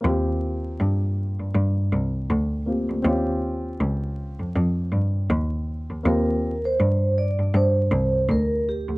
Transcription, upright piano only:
X:1
M:4/4
L:1/8
Q:"Swing 16ths" 1/4=80
K:Eb
V:1 name="Upright piano"
[B,CFG]6- [B,CFG] [B,CFG] | [C_DFG]8 | [B,CFG] z6 z |]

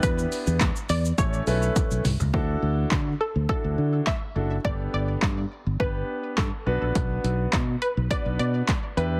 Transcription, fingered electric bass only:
X:1
M:4/4
L:1/16
Q:1/4=104
K:D
V:1 name="Fingered electric bass" clef=bass
E,,2 z E,,2 z E,,2 A,,,2 B,,,2 z B,,, =C,, ^C,, | D,,2 D,,2 D,2 z D,, z D,, D,2 z2 F,,,2 | G,,,2 G,,,2 G,,2 z G,,, z4 G,, z B,,, _B,,, | B,,,2 B,,,2 B,,2 z B,,, z B,,, B,,2 z2 E,,2 |]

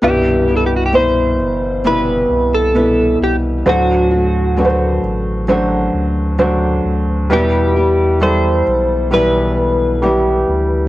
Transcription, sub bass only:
X:1
M:4/4
L:1/8
Q:1/4=66
K:Clyd
V:1 name="Sub bass" clef=bass
C,,3 G,,,2 C,,2 C,, | D,,3 A,,,2 D,,2 D,, | E,,3 B,,,4 D,, |]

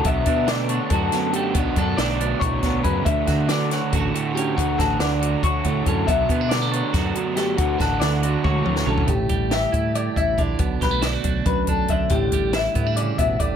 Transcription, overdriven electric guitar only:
X:1
M:7/8
L:1/8
Q:1/4=139
K:D
V:1 name="Overdriven electric guitar"
[B,,F,B,D] [F,B,D] [B,,F,B,D] [F,B,D] [B,,F,B,D] [B,,F,B,D] [B,,F,B,D] | [B,,F,B,D] [F,B,D] [B,,F,B,D] [F,B,D] [B,,F,B,D] [B,,F,B,D] [B,,F,B,D] | [D,F,A,D] [F,A,D] [D,F,A,D] [F,A,D] [D,F,A,D] [D,F,A,D] [D,F,A,D] | [D,F,A,D] [F,A,D] [D,F,A,D] [F,A,D] [D,F,A,D] [D,F,A,D] [D,F,A,D] |
[B,,F,B,D] [F,B,D] [B,,F,B,D] [F,B,D] [B,,F,B,D] [B,,F,B,D] [B,,F,B,D] | [D,F,A,D] [F,A,D] [D,F,A,D] [F,A,D] [D,F,A,D] [D,F,A,D] [D,F,A,D] | z6 z | z6 z |
z6 z |]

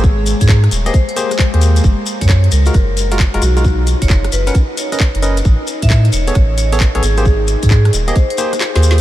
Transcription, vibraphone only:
X:1
M:4/4
L:1/16
Q:"Swing 16ths" 1/4=133
K:G#dor
V:1 name="Vibraphone"
G2 z G G z2 ^B2 B3 z4 | z3 c c z A4 A z3 F F | z3 c c z B z3 c4 z2 | z3 =e e z c4 c z3 G2- |
G2 z G G z2 ^B2 B3 z4 |]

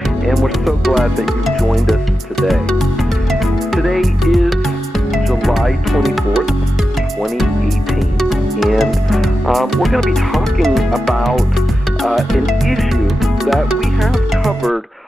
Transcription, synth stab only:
X:1
M:4/4
L:1/16
Q:"Swing 16ths" 1/4=98
K:F#m
V:1 name="Synth stab"
[A,B,EG]3 [A,B,EG]3 [A,B,EG]8- [A,B,EG]2 | [A,B,EG]3 [A,B,EG]3 [A,B,EG]8- [A,B,EG]2 | [G,CDF]3 [G,CDF]3 [G,CDF]8- [G,CDF]2 | [G,CDF]3 [G,CDF]3 [G,CDF]4- [G,CDF] [G,CDF]4- [G,CDF] |
[A,B,EG]3 [A,B,EG]3 [A,B,EG]8- [A,B,EG]2 | [A,B,EG]3 [A,B,EG]3 [A,B,EG]8- [A,B,EG]2 |]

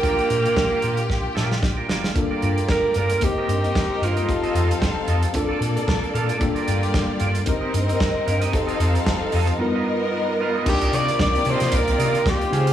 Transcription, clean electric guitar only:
X:1
M:4/4
L:1/16
Q:"Swing 16ths" 1/4=113
K:Gm
V:1 name="Clean electric guitar"
[FBd]2 z [FBf] z [FBf] [FBd] z3 [FBd]2 z [FBd] [FBd] z | z [FBd] [FBd] z3 [FBd] z2 [GBe] z4 [GBf] [GBe] | z [FAe] [FAe] z3 [FAe] z2 [FAd] z4 [FAf] [FAd] | z [FBd] [FBd] z3 [FBd] z2 [GBe] z4 [GBf] [GBe] |
z [FAe] [FAe] z3 [FAe] z2 [F=B^d] z4 [FBf] [FBd] | [K:Cm] z [FBe] [FBe] z3 [FBe] [FBe] z2 [FBe] z3 [Acf] z |]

